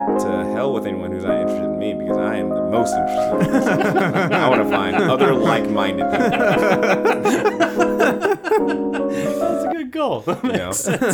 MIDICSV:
0, 0, Header, 1, 2, 480
1, 0, Start_track
1, 0, Tempo, 810811
1, 33, Time_signature, 4, 2, 24, 8
1, 5757, End_track
2, 0, Start_track
2, 0, Title_t, "Reed electric piano"
2, 0, Program_c, 0, 4
2, 0, Control_c, 0, 64, 127
2, 0, Note_on_c, 0, 80, 53
2, 41, Control_c, 0, 64, 0
2, 42, Note_on_c, 0, 56, 90
2, 47, Note_on_c, 0, 60, 81
2, 48, Note_on_c, 0, 63, 88
2, 53, Note_on_c, 0, 70, 80
2, 54, Note_on_c, 0, 66, 86
2, 90, Note_off_c, 0, 70, 0
2, 93, Note_on_c, 0, 72, 103
2, 128, Control_c, 0, 64, 127
2, 175, Note_off_c, 0, 80, 0
2, 723, Note_off_c, 0, 56, 0
2, 725, Note_off_c, 0, 60, 0
2, 726, Note_off_c, 0, 63, 0
2, 729, Note_off_c, 0, 66, 0
2, 748, Note_off_c, 0, 72, 0
2, 753, Note_on_c, 0, 56, 63
2, 758, Note_on_c, 0, 60, 62
2, 761, Note_on_c, 0, 63, 62
2, 763, Note_on_c, 0, 66, 60
2, 767, Note_on_c, 0, 75, 77
2, 1210, Note_off_c, 0, 56, 0
2, 1212, Note_off_c, 0, 60, 0
2, 1214, Note_off_c, 0, 63, 0
2, 1215, Note_off_c, 0, 66, 0
2, 1217, Note_off_c, 0, 75, 0
2, 1234, Note_on_c, 0, 56, 64
2, 1240, Note_on_c, 0, 60, 62
2, 1242, Note_on_c, 0, 63, 61
2, 1244, Note_on_c, 0, 66, 61
2, 1247, Note_on_c, 0, 72, 72
2, 1485, Note_on_c, 0, 75, 55
2, 1619, Note_off_c, 0, 75, 0
2, 1631, Note_on_c, 0, 77, 59
2, 1714, Note_off_c, 0, 77, 0
2, 1731, Note_on_c, 0, 78, 58
2, 1862, Note_off_c, 0, 78, 0
2, 1880, Note_on_c, 0, 75, 53
2, 1919, Note_off_c, 0, 56, 0
2, 1922, Note_off_c, 0, 60, 0
2, 1923, Note_off_c, 0, 63, 0
2, 1924, Note_off_c, 0, 66, 0
2, 1925, Note_off_c, 0, 72, 0
2, 1960, Control_c, 0, 64, 0
2, 1964, Note_on_c, 0, 56, 92
2, 1966, Note_on_c, 0, 61, 87
2, 1969, Note_on_c, 0, 63, 82
2, 1972, Note_on_c, 0, 65, 81
2, 1973, Note_on_c, 0, 72, 101
2, 2064, Control_c, 0, 64, 127
2, 2099, Note_off_c, 0, 75, 0
2, 2643, Note_off_c, 0, 56, 0
2, 2645, Note_off_c, 0, 61, 0
2, 2646, Note_off_c, 0, 63, 0
2, 2648, Note_off_c, 0, 65, 0
2, 2648, Note_off_c, 0, 72, 0
2, 2684, Note_on_c, 0, 56, 62
2, 2684, Note_on_c, 0, 61, 58
2, 2688, Note_on_c, 0, 63, 57
2, 2690, Note_on_c, 0, 65, 59
2, 2694, Note_on_c, 0, 68, 74
2, 3135, Note_off_c, 0, 56, 0
2, 3135, Note_off_c, 0, 61, 0
2, 3137, Note_off_c, 0, 63, 0
2, 3138, Note_off_c, 0, 65, 0
2, 3140, Note_off_c, 0, 68, 0
2, 3161, Note_on_c, 0, 56, 70
2, 3163, Note_on_c, 0, 61, 69
2, 3167, Note_on_c, 0, 63, 70
2, 3168, Note_on_c, 0, 65, 67
2, 3174, Note_on_c, 0, 72, 80
2, 3404, Note_off_c, 0, 72, 0
2, 3406, Note_on_c, 0, 73, 57
2, 3539, Note_off_c, 0, 73, 0
2, 3557, Note_on_c, 0, 77, 59
2, 3777, Note_off_c, 0, 77, 0
2, 3791, Note_on_c, 0, 75, 53
2, 3842, Note_off_c, 0, 56, 0
2, 3843, Note_off_c, 0, 61, 0
2, 3845, Note_off_c, 0, 63, 0
2, 3846, Note_off_c, 0, 65, 0
2, 3877, Note_on_c, 0, 56, 84
2, 3880, Control_c, 0, 64, 0
2, 3880, Note_on_c, 0, 59, 78
2, 3884, Note_on_c, 0, 63, 83
2, 3886, Note_on_c, 0, 65, 85
2, 3888, Note_on_c, 0, 71, 101
2, 3972, Control_c, 0, 64, 127
2, 4014, Note_off_c, 0, 75, 0
2, 4560, Note_off_c, 0, 56, 0
2, 4562, Note_off_c, 0, 59, 0
2, 4564, Note_off_c, 0, 63, 0
2, 4565, Note_off_c, 0, 65, 0
2, 4566, Note_off_c, 0, 71, 0
2, 4595, Note_on_c, 0, 56, 71
2, 4600, Note_on_c, 0, 59, 61
2, 4601, Note_on_c, 0, 63, 58
2, 4605, Note_on_c, 0, 65, 60
2, 4608, Note_on_c, 0, 71, 75
2, 4834, Note_off_c, 0, 56, 0
2, 4836, Note_off_c, 0, 59, 0
2, 4837, Note_off_c, 0, 63, 0
2, 4839, Note_off_c, 0, 65, 0
2, 4840, Note_off_c, 0, 71, 0
2, 4841, Control_c, 0, 64, 0
2, 4949, Control_c, 0, 64, 127
2, 5080, Note_on_c, 0, 56, 69
2, 5085, Note_on_c, 0, 61, 62
2, 5086, Note_on_c, 0, 62, 59
2, 5089, Note_on_c, 0, 66, 61
2, 5091, Note_on_c, 0, 70, 72
2, 5326, Note_on_c, 0, 73, 53
2, 5460, Note_off_c, 0, 73, 0
2, 5481, Note_on_c, 0, 74, 60
2, 5559, Note_off_c, 0, 74, 0
2, 5572, Note_on_c, 0, 76, 59
2, 5703, Note_off_c, 0, 76, 0
2, 5722, Note_on_c, 0, 78, 53
2, 5757, Note_off_c, 0, 56, 0
2, 5757, Note_off_c, 0, 61, 0
2, 5757, Note_off_c, 0, 62, 0
2, 5757, Note_off_c, 0, 66, 0
2, 5757, Note_off_c, 0, 70, 0
2, 5757, Note_off_c, 0, 78, 0
2, 5757, End_track
0, 0, End_of_file